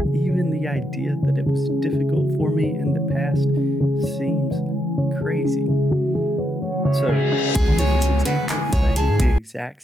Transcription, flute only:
\new Staff \with { instrumentName = "Flute" } { \time 4/4 \key cis \minor \tempo 4 = 128 gis''4. fis''8 gis''4 a''8 gis''8 | e''4. fis''4 gis''8 r4 | gis''4. fis''8 gis''4 a''8 gis''8 | e''4. fis''4 e''4. |
gis''4. fis''8 gis''4 a''8 gis''8 | }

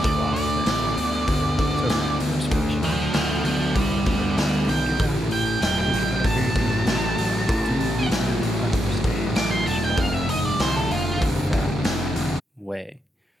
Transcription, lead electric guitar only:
\new Staff \with { instrumentName = "Lead electric guitar" } { \time 4/4 \key a \minor \tempo 4 = 96 d''8 d''2. r8 | r8 <f'' a''>8 <f'' a''>8 <f'' a''>8 <d'' g''>8 <d'' g''>8 <d'' g''>8 g''8 | r8 g''8 g''16 g''8. a''2~ | a''4 r2 d'''16 c'''16 a''16 g''16 |
f''16 e''16 dis''16 d''16 c''16 a'16 f'8 r2 | }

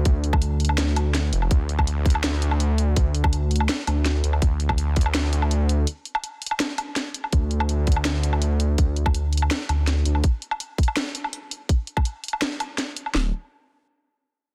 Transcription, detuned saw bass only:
\new Staff \with { instrumentName = "Detuned saw bass" } { \clef bass \time 4/4 \key d \minor \tempo 4 = 165 d,2 d,4. f,,8 | d,2 d,2 | d,2 r8 d,4 d,8 | d,2 d,2 |
r1 | d,2 d,2 | d,2 r8 d,4 d,8 | r1 |
r1 | d,,8 r2. r8 | }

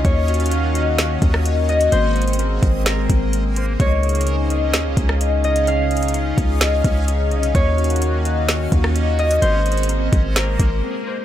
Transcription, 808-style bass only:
\new Staff \with { instrumentName = "808-style bass" } { \clef bass \time 4/4 \key des \major \tempo 4 = 128 ees,2~ ees,8 ees,4. | aes,,4. aes,,4 aes,,4. | des,2 ees,16 des,16 des,4.~ | des,4. des,4 des,4 c,8 |
ees,2~ ees,8 ees,4. | aes,,4. aes,,4 aes,,8 r4 | }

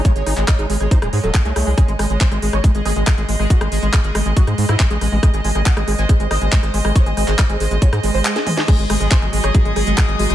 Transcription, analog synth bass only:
\new Staff \with { instrumentName = "Analog synth bass" } { \clef bass \time 4/4 \tempo 4 = 139 r16 gis,,16 gis,,16 gis,,16 r16 gis,,16 gis,,16 gis,,16 r16 dis,,16 gis,16 dis,,16 r16 bis,,16 bis,,16 bis,,16 | r16 gis,,16 gis,,16 gis,,16 r16 gis,,16 gis,,16 gis,,16 r16 gis,,16 gis,,16 gis,,16 r16 gis,,16 gis,,16 gis,,16 | r16 gis,,16 gis,,16 gis,,16 r16 gis,,16 gis,,16 gis,,16 r16 gis,16 gis,16 gis,16 r16 a,,16 a,,16 a,,16 | r16 gis,,16 gis,,16 gis,,16 r16 gis,,16 gis,,16 gis,,16 r16 gis,,16 gis,,16 gis,,16 r16 gis,,16 gis,,16 gis,,16 |
r16 gis,,16 gis,,16 gis,,16 r16 gis,,16 gis,,16 gis,,16 r16 gis,16 gis,,16 gis,,16 r4 | r16 gis,,16 gis,,16 gis,,16 r16 gis,,16 gis,,16 gis,,16 r16 gis,,16 gis,,16 gis,,16 r16 gis,,16 gis,,16 gis,,16 | }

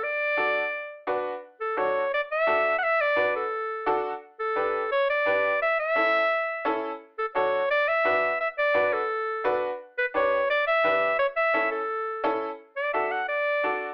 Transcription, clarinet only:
\new Staff \with { instrumentName = "Clarinet" } { \time 4/4 \key d \major \tempo 4 = 172 d''2. r4 | r8 a'8 cis''4 d''8 e''4~ e''16. fis''32 | e''8 d''4 a'2 r8 | r8 a'4. cis''8 d''4. |
e''8 e''2. r8 | r8 a'8 cis''4 d''8 e''4. | e''8 d''4 a'2 r8 | r8 b'8 cis''4 d''8 e''4. |
cis''8 e''4 a'2 r8 | r8 d''8 e''8 fis''8 d''2 | }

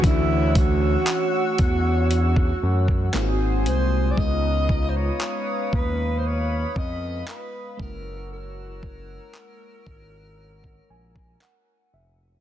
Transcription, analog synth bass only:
\new Staff \with { instrumentName = "Analog synth bass" } { \clef bass \time 4/4 \key fis \minor \tempo 4 = 58 d,4 r8 e,4 fis,8 gis,,8 bis,,8 | cis,4 r8 dis,4 eis,8 r8 fis,,8~ | fis,,4 r8 gis,,4 ais,,8 r8 eis,,8 | }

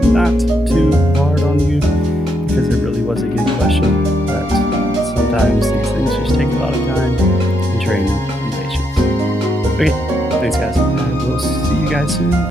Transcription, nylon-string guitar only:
\new Staff \with { instrumentName = "Nylon-string guitar" } { \time 4/4 \key aes \mixolydian \tempo 4 = 134 << { <des' aes' c''>4. <des' aes' c''>4. <des' aes' c''>8 r8 | <gis d' fis'>4. <gis d' fis'>4. <gis d' fis'>4 | <g d' f'>8 <g d' f'>4. <g d' f'>4 r8 <ces' ges' bes'>8~ | <ces' ges' bes'>4. <ces' f' bes'>4 <ces' f' bes'>4. |
<c' f' bes'>4 r8 <c' f' bes'>4. <c' f' bes'>8 r8 | <c' ges' bes'>4 r8 <c' ges' bes'>4. <c' ges' bes'>4 | <f c' ees'>4. <f c' ees'>4. <f c' ees'>4 | } \\ { bes2 f2 | e2 b,2 | ees2 bes,2 | aes2 des2 |
ges2 des2 | aes2 ees2 | des2 aes,2 | } >> }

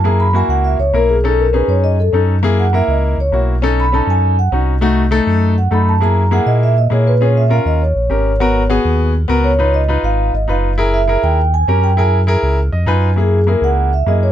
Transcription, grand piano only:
\new Staff \with { instrumentName = "Grand piano" } { \time 4/4 \key fis \mixolydian \tempo 4 = 201 << { r1 | r1 | r1 | r1 |
r1 | r1 | r1 | r1 |
r1 | r1 | r2 r8 dis''8 gis''4 | r1 | } \\ { <ais e' gis'>8 r8 <ais e' fis'>4. r8 <ais e' ais'>8 r8 | <cis' dis' a'>8 r8 <cis' dis' gis'>4. r8 <cis' dis' a'>8 r8 | <ais e' gis'>8 r8 <ais e' ais'>4. r8 <ais e' fis'>8 r8 | <cis' dis' a'>8 r8 <cis' dis' a'>4. r8 <cis' dis' fis'>8 r8 |
<a ees' ges'>8 r8 <a ees' a'>4. r8 <a ees' a'>8 r8 | <ais e' gis'>8 r8 <ais e' gis'>4. r8 <ais e' gis'>8 r8 | <cis' eis' gis'>8 r8 <cis' eis' ais'>4 r4 <cis' g' ais'>8 r8 | <b fis' ais'>8 r8 <b fis' gis'>4. r8 <b fis' ais'>8 r8 |
<dis' eis' b'>8 r8 <dis' eis' b'>4. r8 <dis' eis' b'>8 r8 | <e' gis' ais'>8 r8 <e' gis' ais'>4 r4 <cis' g' ais'>8 r8 | <e' gis' ais'>8 r8 <e' gis' ais'>4 r4 <dis' eis' b'>8 r8 | <ais e' gis'>8 r8 <ais e' gis'>4. r8 <ais e' gis'>8 r8 | } >> }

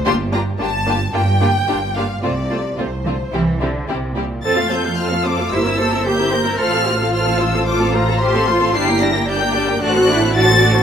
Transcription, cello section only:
\new Staff \with { instrumentName = "Cello section" } { \time 4/4 \key f \major \tempo 4 = 112 g,4 g,4 g,4 g,4 | c4 c8 d8 e8 d8 c8 bes,8 | r2 e'8 a'8 g'8 bes'8 | a'8 f'4. f'4 g'8 f'8 |
e'4 d'4 fis'8 e'8 fis'4 | }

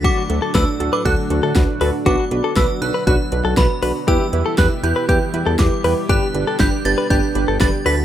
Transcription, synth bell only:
\new Staff \with { instrumentName = "Synth bell" } { \time 4/4 \key g \lydian \tempo 4 = 119 d'''4 e'''8. d'''16 fis'''4. r8 | d'''4 e'''8 fis'''8 fis'''4 b''8. r16 | e'''4 fis'''8 g'''8 g'''4 d'''8. r16 | fis'''4 g'''8 a'''8 g'''4 a'''8 b'''8 | }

